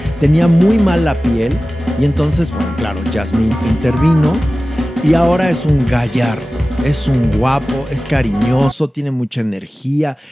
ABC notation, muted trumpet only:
X:1
M:4/4
L:1/16
Q:"Swing 16ths" 1/4=165
K:D#phr
V:1 name="Muted trumpet"
z16 | z8 z3 C C2 z2 | z6 A, A, z2 A, D4 z | z16 |
z16 | z8 z3 F F2 F2 |]